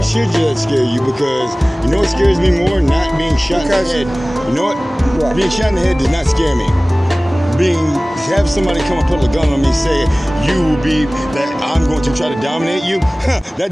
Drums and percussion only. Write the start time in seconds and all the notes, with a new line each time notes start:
0.13 closed hi-hat
0.34 snare, clap, closed hi-hat
0.76 closed hi-hat
0.98 closed hi-hat
1.19 closed hi-hat
1.61 kick, closed hi-hat
1.82 closed hi-hat
1.88 closed hi-hat
1.93 cross-stick, closed hi-hat
1.98 closed hi-hat
2.03 snare, clap, closed hi-hat
2.25 kick, closed hi-hat
2.35 closed hi-hat
2.46 kick, closed hi-hat
2.56 closed hi-hat
2.67 kick, cross-stick, snare, open hi-hat
2.88 kick, closed hi-hat
3.09 closed hi-hat
3.30 kick, closed hi-hat
3.51 closed hi-hat
3.72 snare, clap, closed hi-hat
4.15 closed hi-hat
4.36 closed hi-hat
4.57 closed hi-hat
4.99 kick, closed hi-hat
5.20 closed hi-hat
5.31 cross-stick
5.41 snare, clap, closed hi-hat
5.63 kick, closed hi-hat
5.84 kick, closed hi-hat
6.05 kick, cross-stick, snare, open hi-hat
6.26 kick, closed hi-hat
6.47 closed hi-hat
6.68 kick, closed hi-hat
6.89 closed hi-hat
7.10 snare, clap, closed hi-hat
7.53 closed hi-hat
7.74 closed hi-hat
7.95 closed hi-hat
8.37 kick, closed hi-hat
8.58 closed hi-hat
8.64 closed hi-hat
8.69 cross-stick, closed hi-hat
8.74 closed hi-hat
8.79 snare, clap, closed hi-hat
9.01 kick, closed hi-hat
9.11 closed hi-hat
9.22 kick, closed hi-hat
9.32 closed hi-hat
9.43 kick, cross-stick, snare, open hi-hat
9.64 kick, closed hi-hat
9.85 closed hi-hat
10.06 kick, closed hi-hat
10.27 closed hi-hat
10.48 snare, clap, closed hi-hat
10.91 closed hi-hat
11.12 closed hi-hat
11.33 closed hi-hat
11.75 kick, closed hi-hat
11.96 closed hi-hat
12.07 cross-stick
13.02 kick, closed hi-hat
13.23 closed hi-hat